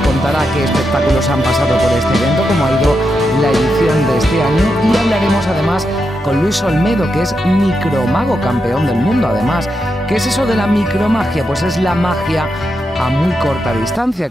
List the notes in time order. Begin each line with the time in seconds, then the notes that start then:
Already playing: G3 B3 D4 F#4
0.03 E1 E2 B2 E5 B5 D6, kick, closed hi-hat
0.07 E3 G3 D4
0.12 E4
0.39 E1 G3, closed hi-hat
0.74 E1 D4 D5, snare, closed hi-hat, tambourine
1.09 E1 G3, kick, closed hi-hat
1.43 E1 E3 G3 D4 E4 E5, closed hi-hat
1.49 E4
1.79 E1 G3, closed hi-hat
2.13 E1 E3 G3 E4, snare, closed hi-hat, tambourine
2.17 D4 E4
2.49 G1 G3 E5, closed hi-hat
2.81 A1 A2 E3 A5 C#6, kick, closed hi-hat
2.86 G3 C#4 A4
2.90 E4
3.19 A1 G3, closed hi-hat
3.54 A1 C#4, snare, closed hi-hat, tambourine
3.89 A1 G3, closed hi-hat
4.22 A1 E3 G3 C#4 E4, kick, closed hi-hat
4.28 E4
4.58 A1 G3, kick, closed hi-hat
4.92 G1 E3 G3 C#4 E4, snare, closed hi-hat, tambourine
4.98 E4
5.28 F#1 G3, closed hi-hat
5.62 G1 G3 D5 F#5 B5
5.98 G1 D4
6.31 G1 B3
6.67 B1 D4
7.02 G1 B3
7.37 G1 F#4
7.71 G1 D4
8.07 F#1 B3
8.41 G1 G3
8.77 G1 D4
9.11 G1 B3
9.46 B1 D4
9.81 G1 B3
10.16 G1 F#4
10.51 G1 D4
10.86 F#1 B3
11.21 E1 E2 E5
11.56 E1 D4
11.90 E1 G3
12.25 G1 D4
12.61 E1 G3
12.95 E1 E4
13.30 E1 D4
13.65 G1 G3